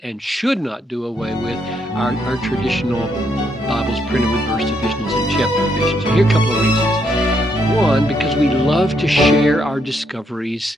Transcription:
1.16 double bass section F#1, cello section F#2, timpani D3, viola section F#3, violin section F#5
1.68 violin section F#4
1.92 double bass section A1, cello section A2, viola section A3, violin section A5
2.17 double bass section B1, cello section B2, viola section B3, violin section G4 B5
2.41 double bass section A1, cello section A2, viola section A3, violin section A5
2.53 cello section G2, viola section G3, violin section G5
2.65 double bass section F#1, cello section F#2, viola section F#3, violin section B4 F#5
2.89 double bass section E1, cello section E2, viola section E3, violin section E5
3.12 cello section C#2, double bass section C#2, viola section A3 G4, violin section C#5 E5
3.37 viola section A3 G4, violin section F#5
3.61 cello section C#2, double bass section C#2, viola section A3 G4, violin section E5 G5
3.85 viola section A3 G4, violin section A5
4.10 cello section D2, double bass section D2, viola section A3 F#4, violin section D5 B5
4.33 viola section A3 F#4, violin section A5
4.48 violin section G5
4.58 cello section D2, double bass section D2, viola section A3 F#4, violin section C#5 F#5
4.82 viola section A3 F#4, violin section A5
5.06 double bass section G1, cello section G2, viola section G3 E4, violin section B4 B5
5.31 viola section G3 E4
5.56 double bass section G1, cello section G2, viola section G3 E4
5.81 viola section G3 E4, violin section D6
6.05 double bass section A1, cello section A2, viola section G3 E4, violin section A4 C#6
6.30 viola section G3 E4, violin section C#6
6.55 double bass section A1, cello section A2, viola section G3 E4, violin section C#5 E6
6.79 viola section G3 E4, violin section A5
7.05 double bass section B1, cello section B2, viola section F#3 D4, violin section D5 E5
7.30 violin section F#5
7.56 double bass section A1, cello section A2, viola section A3 E4, violin section E5 G5
7.83 violin section E5
8.09 double bass section D2, cello section D3, timpani D3, viola section A3 F#4, violin section D5 F#5
8.18 timpani D3
8.26 timpani D3
8.34 timpani D3
8.42 timpani D3
8.50 timpani D3
8.58 timpani D3
8.63 timpani D3, cello section F#3
8.74 timpani D3
8.82 timpani D3
8.90 cello section D3, timpani D3
8.98 timpani D3
9.07 timpani D3
9.17 double bass section D2, timpani D3, cello section D3, viola section A3 D4, violin section F#4 A4 D5

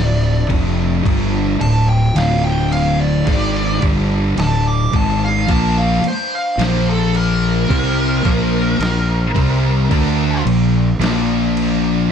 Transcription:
Already playing: fingered electric bass D1, distorted electric guitar D2 A2, synth drone F3 D4 E5, lead electric guitar D5
0.49 fingered electric bass F1, distorted electric guitar F2 C3 F3, kick, crash
1.03 fingered electric bass G1, distorted electric guitar G2 D3 G3, kick, crash
1.59 fingered electric bass D1, distorted electric guitar D2 A2, lead electric guitar A5, crash
1.89 lead electric guitar G5
2.15 fingered electric bass D1, distorted electric guitar D2 A2 D3, lead electric guitar F5, snare, crash
2.44 lead electric guitar G5
2.72 lead electric guitar F5, crash
3.01 lead electric guitar D5
3.25 fingered electric bass G#1, distorted electric guitar G#2 D#3 G#3, kick, crash
3.29 lead electric guitar D5
3.80 fingered electric bass G1, distorted electric guitar G2 D3 G3, kick, crash
4.36 fingered electric bass D1, distorted electric guitar D2 A2, lead electric guitar A5, snare, crash
4.68 lead electric guitar D6
4.92 fingered electric bass G#1, distorted electric guitar G#2 D#3 G#3, lead electric guitar A5, kick, crash
5.25 lead electric guitar F5
5.48 fingered electric bass A#1, distorted electric guitar A#2 F3 A#3, synth drone C5, lead electric guitar A5, kick, crash
5.78 lead electric guitar F5
6.03 muted fingered electric bass stroke, muted distorted electric guitar stroke, crash
6.08 lead electric guitar C5
6.35 lead electric guitar F5
6.58 fingered electric bass A#1, distorted electric guitar A#2 F3 A#3, snare, crash
6.64 lead electric guitar C5
6.90 lead electric guitar A4
7.15 lead electric guitar A#4, crash
7.69 fingered electric bass C2, distorted electric guitar C3 G3 C4, kick, crash
8.25 fingered electric bass A#1, distorted electric guitar A#2 F3 A#3, kick, crash
8.79 fingered electric bass A#1, distorted electric guitar A#2 F3, snare, crash
9.34 fingered electric bass C2, distorted electric guitar C3 G3 C4, kick, crash
9.90 fingered electric bass D2, distorted electric guitar D3 A3 D4, synth drone D5, kick, crash
10.44 fingered electric bass A#1, distorted electric guitar A#2 F3, crash
10.99 fingered electric bass A#1, distorted electric guitar A#2 F3 A#3, crash
11.04 snare
11.57 crash

